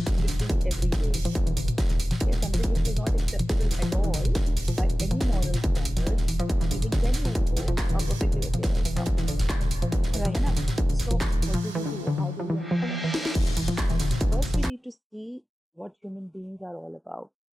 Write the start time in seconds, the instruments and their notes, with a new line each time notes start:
0.06 kick, snare, closed hi-hat
0.18 sub bass E1, synth arpeggio sound E3, snare, closed hi-hat, mid tom
0.28 sub bass E1, synth arpeggio sound D3, snare, closed hi-hat, open hi-hat
0.40 snare, closed hi-hat, mid tom
0.50 synth arpeggio sound D3, kick, closed hi-hat
0.61 sub bass E1, synth arpeggio sound D3, closed hi-hat, mid tom
0.71 sub bass E1, snare, closed hi-hat, open hi-hat
0.82 sub bass E1, synth arpeggio sound F3, closed hi-hat, mid tom
0.92 synth arpeggio sound E3, kick, snare, closed hi-hat
1.04 sub bass E1, closed hi-hat, mid tom
1.14 sub bass E1, synth arpeggio sound E3, open hi-hat
1.25 synth arpeggio sound F3, closed hi-hat, mid tom
1.35 kick, closed hi-hat
1.47 sub bass E1, synth arpeggio sound E3, closed hi-hat, mid tom
1.57 sub bass E1, synth arpeggio sound D3, closed hi-hat, open hi-hat
1.68 closed hi-hat, mid tom
1.78 synth arpeggio sound D3, kick, snare, closed hi-hat
1.89 sub bass E1, synth arpeggio sound D3, snare, closed hi-hat, mid tom
2.00 sub bass E1, closed hi-hat, open hi-hat
2.11 synth arpeggio sound F3, snare, closed hi-hat, mid tom
2.20 synth arpeggio sound E3, kick, closed hi-hat
2.32 sub bass E1, snare, closed hi-hat, mid tom
2.42 sub bass E1, synth arpeggio sound E3, closed hi-hat, open hi-hat
2.53 sub bass E1, synth arpeggio sound F3, snare, open hi-hat, mid tom
2.63 kick, closed hi-hat
2.75 sub bass E1, synth arpeggio sound E3, snare, closed hi-hat, mid tom
2.85 sub bass E1, synth arpeggio sound D3, closed hi-hat, open hi-hat
2.97 closed hi-hat, mid tom
3.07 synth arpeggio sound D3, kick, closed hi-hat
3.18 sub bass E1, synth arpeggio sound D3, snare, closed hi-hat, mid tom
3.28 sub bass E1, closed hi-hat, open hi-hat
3.39 synth arpeggio sound F3, closed hi-hat, mid tom
3.49 synth arpeggio sound E3, kick, snare, closed hi-hat
3.61 sub bass E1, snare, closed hi-hat, mid tom
3.71 sub bass E1, synth arpeggio sound E3, snare, closed hi-hat, open hi-hat
3.82 synth arpeggio sound F3, snare, closed hi-hat, mid tom
3.92 kick, closed hi-hat
4.04 sub bass E1, synth arpeggio sound E3, closed hi-hat, mid tom
4.14 sub bass E1, synth arpeggio sound D3, snare, closed hi-hat, open hi-hat
4.25 sub bass E1, closed hi-hat, mid tom
4.35 synth arpeggio sound D3, kick, snare, closed hi-hat
4.46 sub bass E1, synth arpeggio sound D3, closed hi-hat, mid tom
4.57 sub bass E1, open hi-hat
4.68 synth arpeggio sound F3, closed hi-hat, mid tom
4.78 synth arpeggio sound E3, kick, closed hi-hat
4.89 sub bass E1, closed hi-hat, mid tom
4.99 sub bass E1, synth arpeggio sound E3, closed hi-hat, open hi-hat
5.11 synth arpeggio sound F3, closed hi-hat, mid tom
5.21 kick, snare, closed hi-hat
5.32 sub bass E1, synth arpeggio sound E3, snare, closed hi-hat, mid tom
5.42 sub bass E1, synth arpeggio sound D3, closed hi-hat, open hi-hat
5.54 snare, closed hi-hat, mid tom
5.64 synth arpeggio sound D3, kick, closed hi-hat
5.75 sub bass E1, synth arpeggio sound D3, snare, closed hi-hat, mid tom
5.85 sub bass E1, closed hi-hat, open hi-hat
5.97 sub bass E1, synth arpeggio sound F3, snare, open hi-hat, mid tom
6.07 synth arpeggio sound E3, kick, closed hi-hat
6.18 sub bass E1, snare, closed hi-hat, mid tom
6.28 sub bass E1, synth arpeggio sound E3, closed hi-hat, open hi-hat
6.39 synth arpeggio sound F3, closed hi-hat, mid tom
6.50 kick, closed hi-hat
6.61 sub bass E1, synth arpeggio sound E3, snare, closed hi-hat, mid tom
6.71 sub bass E1, synth arpeggio sound D3, closed hi-hat, open hi-hat
6.82 closed hi-hat, mid tom
6.92 synth arpeggio sound D3, kick, snare, closed hi-hat
7.04 sub bass E1, synth arpeggio sound D3, snare, closed hi-hat, mid tom
7.13 sub bass E1, snare, closed hi-hat, open hi-hat
7.25 synth arpeggio sound F3, snare, closed hi-hat, mid tom
7.35 synth arpeggio sound E3, kick, closed hi-hat
7.47 sub bass E1, closed hi-hat, mid tom
7.56 sub bass E1, synth arpeggio sound E3, snare, closed hi-hat, open hi-hat
7.68 sub bass E1, synth arpeggio sound F3, closed hi-hat, mid tom
7.78 kick, snare, clap, closed hi-hat
7.89 sub bass E1, synth arpeggio sound E3, closed hi-hat, mid tom
7.99 sub bass E1, synth arpeggio sound D3, open hi-hat
8.11 closed hi-hat, mid tom
8.21 synth arpeggio sound D3, kick, closed hi-hat
8.32 sub bass E1, synth arpeggio sound D3, closed hi-hat, mid tom
8.42 sub bass E1, closed hi-hat, open hi-hat
8.54 synth arpeggio sound F3, closed hi-hat, mid tom
8.63 synth arpeggio sound E3, kick, snare, closed hi-hat
8.75 sub bass E1, snare, closed hi-hat, mid tom
8.85 sub bass E1, synth arpeggio sound E3, closed hi-hat, open hi-hat
8.97 synth arpeggio sound F3, snare, closed hi-hat, mid tom
9.06 kick, closed hi-hat
9.17 sub bass E1, synth arpeggio sound E3, snare, closed hi-hat, mid tom
9.27 sub bass E1, synth arpeggio sound D3, closed hi-hat, open hi-hat
9.39 sub bass E1, snare, open hi-hat, mid tom
9.49 synth arpeggio sound D3, kick, clap, closed hi-hat
9.60 sub bass E1, synth arpeggio sound D3, snare, closed hi-hat, mid tom
9.71 sub bass E1, closed hi-hat, open hi-hat
9.82 synth arpeggio sound F3, closed hi-hat, mid tom
9.92 synth arpeggio sound E3, kick, closed hi-hat
10.03 sub bass E1, snare, closed hi-hat, mid tom
10.13 sub bass E1, synth arpeggio sound E3, closed hi-hat, open hi-hat
10.25 synth arpeggio sound F3, closed hi-hat, mid tom
10.35 kick, snare, closed hi-hat
10.46 sub bass E1, synth arpeggio sound E3, snare, closed hi-hat, mid tom
10.56 sub bass E1, synth arpeggio sound D3, snare, closed hi-hat, open hi-hat
10.68 snare, closed hi-hat, mid tom
10.78 synth arpeggio sound D3, kick, closed hi-hat
10.89 sub bass E1, synth arpeggio sound D3, closed hi-hat, mid tom
10.99 sub bass E1, snare, closed hi-hat, open hi-hat
11.11 sub bass E1, synth arpeggio sound F3, closed hi-hat, mid tom
11.20 synth arpeggio sound E3, kick, snare, clap, closed hi-hat
11.32 sub bass E1, closed hi-hat, mid tom
11.42 sub bass E1, synth arpeggio sound E3, open hi-hat
11.54 synth arpeggio sound F3, closed hi-hat, mid tom
11.75 synth arpeggio sound E3
11.85 synth arpeggio sound D3
12.07 synth arpeggio sound D3
12.18 synth arpeggio sound D3
12.39 synth arpeggio sound F3
12.50 synth arpeggio sound E3, reverse cymbal
12.71 synth arpeggio sound F3
12.82 synth arpeggio sound B3
13.04 synth arpeggio sound E3
13.14 synth arpeggio sound E4, snare
13.25 synth arpeggio sound E4, snare
13.35 synth arpeggio sound E3, kick, closed hi-hat, crash, impact
13.46 sub bass E1, snare, closed hi-hat, mid tom
13.57 sub bass E1, synth arpeggio sound E3, closed hi-hat, open hi-hat, ride
13.68 synth arpeggio sound F3, closed hi-hat, mid tom
13.78 kick, snare, clap, closed hi-hat
13.89 sub bass E1, synth arpeggio sound E3, snare, closed hi-hat, mid tom
13.99 sub bass E1, synth arpeggio sound D3, snare, closed hi-hat, open hi-hat, ride
14.11 snare, closed hi-hat, mid tom
14.21 synth arpeggio sound D3, kick, closed hi-hat
14.32 sub bass E1, synth arpeggio sound D3, closed hi-hat, mid tom
14.42 sub bass E1, snare, closed hi-hat, open hi-hat, ride
14.54 sub bass E1, synth arpeggio sound F3, closed hi-hat, mid tom
14.63 synth arpeggio sound E3, kick, snare, clap, closed hi-hat